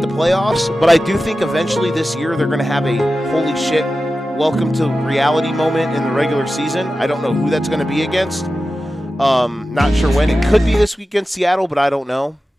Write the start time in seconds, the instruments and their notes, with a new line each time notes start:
Already playing: analog synth pad A#2 G#3 C#5, fm electric piano C#3 G#3 A#3 F4, nylon-string guitar G#4
0.52 nylon-string guitar A#4
1.70 nylon-string guitar C5
1.76 nylon-string guitar A#4
2.36 fm electric piano C#3 G#3 C4, analog synth pad C#3 C4 F4
2.41 fm electric piano F4
2.99 nylon-string guitar G#4
4.52 fm electric piano C3 G#3 A#3, analog synth pad C3 A#3 E4 G#4
4.57 fm electric piano E4
7.30 analog synth pad F2 D#3, fm electric piano D#3 G#3 C4
7.36 fm electric piano F4
9.79 sub bass A#1, fm electric piano F3 A#3 C#4 G#4, nylon-string guitar D#4, synth texture A#6, kick, open hi-hat, downlifter, high conga, claves, shaker
9.97 open hi-hat
10.12 shaker
10.25 fm electric piano F3 A#3 C#4, nylon-string guitar F4, high conga, claves
10.29 fm electric piano G#4, shaker
10.42 finger snap, open hi-hat, shaker
10.59 open hi-hat
10.72 nylon-string guitar G#4, claves, shaker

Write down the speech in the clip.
the playoffs, but I do think eventually this year they're going to have a holy shit welcome to reality moment in the regular season. I don't know who that's going to be against. Um, not sure when. It could be this week against Seattle, but I don't know.